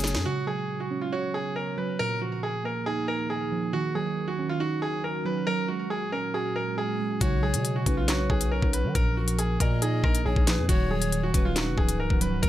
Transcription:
0.00 0.16 F#1 loud
0.00 0.24 A#2 medium
0.00 0.27 F#3 loud
0.00 0.04 G#3 medium
0.00 0.24 G#3 medium
0.00 0.26 G#3 medium
0.00 0.26 C#4 medium
0.00 0.22 F#4 medium
0.00 0.25 F#4 loud
0.00 0.23 G#4 medium
0.00 0.22 C#5 medium
0.00 snare loud
0.00 closed hi-hat medium
0.07 closed hi-hat medium
0.15 0.25 F#2 loud
0.15 snare loud
0.25 1.98 C#3 medium
0.25 1.34 C#3 loud
0.25 1.98 B3 medium
0.25 1.98 F#4 medium
0.25 0.44 F#4 loud
0.47 1.56 F#3 medium
0.47 0.78 G#4 medium
0.80 0.99 F#4 medium
0.91 1.99 C#4 loud
1.01 1.11 F4 medium
1.12 1.31 F#4 medium
1.12 1.99 C#5 loud
1.34 1.53 G#4 medium
1.56 1.75 A#4 medium
1.77 1.99 F#3 medium
1.77 1.97 B4 medium
1.99 3.08 A#2 loud
1.99 5.44 D#3 medium
1.99 3.72 A#3 medium
1.99 3.72 G#4 medium
1.99 2.18 A#4 loud
2.21 3.30 F3 medium
2.21 2.40 F#4 medium
2.43 2.62 G#4 medium
2.64 3.73 A#3 medium
2.64 2.84 A#4 medium
2.86 3.74 D#4 loud
2.86 3.05 G#4 medium
3.08 3.27 A#4 medium
3.30 3.71 G#4 medium
3.52 3.73 F3 medium
3.73 4.82 D#3 loud
3.73 5.46 C#4 medium
3.73 3.92 F#4 loud
3.73 7.18 F#4 medium
3.95 5.04 F#3 medium
3.95 4.26 G#4 medium
4.28 4.47 F#4 medium
4.39 5.47 C#4 medium
4.49 4.59 F4 medium
4.60 5.47 D#4 loud
4.60 4.79 F#4 loud
4.82 5.01 G#4 medium
5.04 5.23 A#4 medium
5.25 5.46 F#3 medium
5.25 5.44 B4 medium
5.47 7.19 A#2 medium
5.47 6.56 F#3 loud
5.47 7.19 G#3 medium
5.47 5.66 A#4 loud
5.68 6.78 G#3 medium
5.68 5.87 F#4 medium
5.90 6.09 G#4 medium
6.12 7.21 C#4 medium
6.12 6.31 A#4 medium
6.34 7.21 F#4 loud
6.34 6.53 G#4 medium
6.56 6.75 A#4 medium
6.78 7.19 G#4 medium
7.00 7.21 G#3 medium
7.21 7.55 B1 loud
7.21 8.93 C#3 medium
7.21 8.30 C#3 loud
7.21 8.93 B3 medium
7.21 8.93 F#4 medium
7.21 7.40 F#4 loud
7.21 7.83 C#5 loud
7.21 kick loud
7.21 closed hi-hat medium
7.42 8.51 F#3 medium
7.42 7.74 G#4 medium
7.54 7.85 B2 medium
7.54 closed hi-hat medium
7.65 closed hi-hat medium
7.76 7.95 F#4 medium
7.86 8.28 B1 loud
7.86 8.95 C#4 loud
7.86 8.91 B4 medium
7.86 kick medium
7.86 closed hi-hat medium
7.97 8.07 F4 medium
8.08 8.27 F#4 medium
8.08 8.95 C#5 loud
8.08 snare loud
8.08 clap loud
8.08 closed hi-hat medium
8.30 8.61 B1 loud
8.30 8.49 G#4 medium
8.30 kick medium
8.41 closed hi-hat medium
8.52 8.70 A#4 medium
8.62 8.86 B1 loud
8.62 kick loud
8.73 8.95 F#3 medium
8.73 8.92 B4 medium
8.73 closed hi-hat medium
8.84 8.95 D#3 loud
8.95 9.58 A#1 loud
8.95 10.04 A#2 loud
8.95 12.39 D#3 medium
8.95 10.67 A#3 medium
8.95 10.67 G#4 medium
8.95 9.14 A#4 loud
8.95 kick loud
8.95 closed hi-hat medium
9.17 10.26 F3 medium
9.17 9.36 F#4 medium
9.17 9.58 A#4 medium
9.28 closed hi-hat medium
9.39 9.58 G#4 medium
9.39 closed hi-hat medium
9.60 10.02 A#2 loud
9.60 10.69 A#3 medium
9.60 9.79 A#4 medium
9.60 10.22 D#5 medium
9.60 kick medium
9.60 closed hi-hat medium
9.82 10.69 D#4 loud
9.82 10.01 G#4 medium
9.82 closed hi-hat medium
10.04 10.25 A#1 loud
10.04 10.23 A#4 medium
10.04 kick medium
10.04 cross-stick loud
10.15 closed hi-hat medium
10.25 10.36 A#1 loud
10.25 10.66 G#4 medium
10.25 10.46 C#5 medium
10.36 10.60 A#1 loud
10.36 kick loud
10.47 10.69 F3 loud
10.47 10.68 B4 medium
10.47 snare loud
10.47 clap medium
10.47 closed hi-hat medium
10.58 10.68 F2 loud
10.69 11.32 D#1 loud
10.69 11.78 D#3 loud
10.69 12.41 C#4 medium
10.69 10.88 F#4 loud
10.69 12.49 F#4 medium
10.69 11.30 C#5 loud
10.69 kick loud
10.69 closed hi-hat medium
10.91 12.00 F#3 medium
10.91 11.21 G#4 medium
11.02 closed hi-hat medium
11.12 closed hi-hat medium
11.23 11.42 F#4 medium
11.34 11.68 D#1 loud
11.34 12.43 C#4 medium
11.34 12.39 B4 medium
11.34 kick medium
11.34 closed hi-hat medium
11.45 11.55 F4 medium
11.56 12.43 D#4 loud
11.56 11.75 F#4 medium
11.56 snare loud
11.56 clap loud
11.56 closed hi-hat medium
11.67 11.77 F1 loud
11.78 12.09 C#1 loud
11.78 11.96 G#4 medium
11.78 kick medium
11.89 closed hi-hat medium
12.00 12.18 A#4 medium
12.10 12.42 C#1 loud
12.10 kick medium
12.21 12.42 F#3 loud
12.21 12.40 B4 medium
12.21 closed hi-hat medium
12.43 12.49 F#1 loud
12.43 12.49 A#2 medium
12.43 12.49 F#3 loud
12.43 12.49 G#3 medium
12.43 12.49 A#4 loud
12.43 kick loud
12.43 closed hi-hat medium

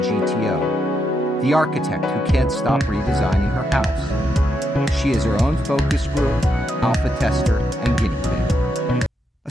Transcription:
0.00 2.25 D#3 medium
0.00 2.25 F#3 medium
0.00 6.39 B3 medium
0.00 2.25 C#4 medium
0.00 2.25 F#4 medium
0.00 0.11 B4 loud
0.10 1.13 G#4 medium
0.22 0.50 C#4 medium
0.22 0.51 D#4 medium
0.22 0.51 F#4 medium
0.22 0.51 B4 medium
0.62 1.37 C#4 medium
0.62 1.37 D#4 medium
0.62 1.37 F#4 medium
0.62 1.37 B4 medium
1.51 1.76 B5 medium
1.77 2.01 G#5 medium
2.03 2.22 C#4 medium
2.03 2.22 D#4 medium
2.03 2.22 F#4 medium
2.03 2.23 B4 loud
2.03 2.27 F#5 medium
2.29 2.48 C#2 loud
2.29 6.39 C#3 medium
2.29 6.39 E3 medium
2.29 6.39 G#3 medium
2.29 2.76 C#4 medium
2.29 6.39 E4 medium
2.29 2.76 E4 medium
2.29 2.77 G#4 medium
2.29 2.77 B4 medium
2.29 2.57 B4 medium
2.29 kick loud
2.55 3.00 C#5 loud
2.69 2.82 C#3 loud
2.81 2.99 C#2 medium
2.81 finger snap loud
2.81 kick loud
2.94 3.03 C#4 medium
2.94 3.03 E4 medium
2.94 3.03 G#4 medium
2.94 3.04 B4 medium
3.00 3.08 G#5 medium
3.07 3.25 C#2 medium
3.07 3.82 C#4 medium
3.07 3.82 E4 medium
3.07 3.82 G#4 medium
3.07 3.82 B4 medium
3.07 3.60 F#5 loud
3.32 kick loud
3.46 3.55 B1 medium
3.58 4.11 E5 loud
3.72 3.81 C#2 medium
3.72 finger snap medium
3.84 finger snap loud
3.84 kick loud
3.98 4.07 C#2 medium
4.10 4.20 B1 medium
4.10 4.35 C#5 medium
4.24 4.32 C2 medium
4.36 4.54 C#2 loud
4.36 4.64 C#4 medium
4.36 4.64 E4 medium
4.36 4.64 G#4 medium
4.36 4.64 B4 medium
4.36 4.84 C#5 medium
4.36 kick loud
4.36 closed hi-hat medium
4.62 closed hi-hat medium
4.75 4.84 C#3 medium
4.75 5.51 C#4 medium
4.75 5.51 E4 medium
4.75 5.51 G#4 medium
4.75 5.51 B4 medium
4.87 5.06 C#2 medium
4.87 5.12 C#5 medium
4.87 finger snap loud
4.87 kick loud
4.87 closed hi-hat medium
5.13 5.32 C#2 medium
5.13 5.62 C#5 medium
5.13 closed hi-hat soft
5.39 kick loud
5.39 closed hi-hat medium
5.53 5.62 B1 medium
5.65 closed hi-hat medium
5.79 5.88 C#2 medium
5.79 finger snap medium
5.91 6.39 E5 medium
5.91 finger snap loud
5.91 kick loud
5.91 closed hi-hat medium
6.05 6.14 C#2 medium
6.17 6.27 A1 medium
6.17 6.36 C#4 medium
6.17 6.36 E4 medium
6.17 6.36 G#4 medium
6.17 6.36 B4 loud
6.17 closed hi-hat medium
6.31 6.39 A#1 medium
6.43 6.61 B1 loud
6.43 9.06 D#3 medium
6.43 9.06 F#3 medium
6.43 9.06 B3 medium
6.43 9.06 C#4 medium
6.43 6.90 C#4 medium
6.43 6.90 D#4 medium
6.43 9.06 F#4 medium
6.43 6.90 F#4 medium
6.43 6.90 B4 medium
6.43 6.70 F#5 loud
6.43 kick loud
6.43 closed hi-hat medium
6.69 7.22 D#5 loud
6.69 closed hi-hat medium
6.82 6.91 B2 loud
6.94 7.13 C#2 medium
6.94 finger snap loud
6.94 kick loud
6.94 closed hi-hat medium
7.08 7.17 C#4 medium
7.08 7.17 D#4 medium
7.08 7.17 F#4 medium
7.08 7.17 B4 medium
7.20 7.39 C#2 medium
7.20 7.96 C#4 medium
7.20 7.96 D#4 medium
7.20 7.96 F#4 medium
7.20 7.47 C#5 medium
7.20 7.96 C#5 medium
7.20 closed hi-hat soft
7.46 7.73 B4 medium
7.46 kick loud
7.46 closed hi-hat medium
7.60 7.69 B1 medium
7.72 8.25 C#5 loud
7.72 closed hi-hat medium
7.86 7.95 C#2 medium
7.86 finger snap medium
7.98 finger snap loud
7.98 kick loud
7.98 closed hi-hat medium
8.12 8.20 C#2 medium
8.24 8.34 A1 medium
8.24 8.49 D#5 loud
8.24 closed hi-hat medium
8.38 8.46 A#1 medium
8.49 8.68 B1 loud
8.49 8.78 C#4 medium
8.49 8.78 D#4 medium
8.49 8.78 F#4 medium
8.49 8.74 B4 medium
8.49 8.78 C#5 medium
8.49 kick loud
8.49 closed hi-hat medium
8.75 9.03 B4 medium
8.75 closed hi-hat medium
8.89 8.98 B2 loud
8.89 9.06 C#4 medium
8.89 9.06 D#4 medium
8.89 9.06 F#4 medium
8.89 9.06 B4 medium
9.01 9.06 B1 medium
9.01 9.06 C#5 medium
9.01 finger snap loud
9.01 kick loud
9.01 closed hi-hat medium

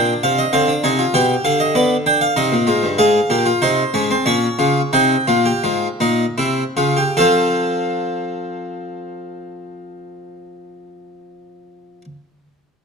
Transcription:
0.00 0.12 A#2 medium
0.00 0.52 D4 medium
0.00 0.11 G5 medium
0.23 0.42 C3 medium
0.23 0.38 F5 medium
0.38 0.53 D#5 medium
0.53 0.72 D3 medium
0.53 0.68 C4 medium
0.53 0.72 F5 medium
0.68 0.84 D4 medium
0.84 1.03 C3 medium
0.84 0.99 D#4 medium
0.84 1.03 G#5 loud
0.99 1.14 F4 medium
1.14 1.33 B2 medium
1.14 1.74 G4 loud
1.14 1.34 G5 loud
1.45 2.34 D3 medium
1.45 1.60 F5 loud
1.60 1.76 D#5 loud
1.75 1.95 B3 medium
1.75 1.95 D5 loud
2.06 2.25 D4 medium
2.06 2.22 G5 loud
2.21 2.37 F5 loud
2.36 2.52 C3 medium
2.36 2.56 D#4 medium
2.36 2.97 D#5 loud
2.52 2.67 A#2 medium
2.67 2.82 G#2 medium
2.67 2.87 F4 medium
2.83 2.98 G2 medium
2.98 3.18 G#2 medium
2.98 3.18 G#4 loud
2.98 3.60 F5 loud
3.30 3.50 A#2 medium
3.30 3.45 G4 loud
3.46 3.61 F4 loud
3.62 3.82 C3 medium
3.62 3.82 D#4 medium
3.62 4.24 C5 medium
3.94 4.14 G#2 medium
3.94 4.09 C#4 medium
4.11 4.26 C4 medium
4.26 4.46 A#2 medium
4.26 4.46 C#4 medium
4.26 4.91 C#5 medium
4.59 4.80 C#3 medium
4.59 4.80 F4 medium
4.93 5.14 C3 medium
4.93 5.14 D#4 loud
4.93 7.13 G5 medium
5.27 5.50 A#2 medium
5.27 5.45 F4 medium
5.46 5.63 G4 medium
5.64 5.86 G#2 medium
5.64 5.86 F4 medium
6.00 6.24 A#2 medium
6.00 6.24 D#4 medium
6.38 6.62 C3 medium
6.38 6.62 E4 medium
6.77 7.02 C#3 medium
6.77 6.96 F4 medium
6.97 7.16 G4 medium
7.17 12.02 F3 medium
7.17 12.05 C4 medium
7.17 12.05 F4 medium
7.17 12.02 A4 medium
7.17 12.02 F5 medium

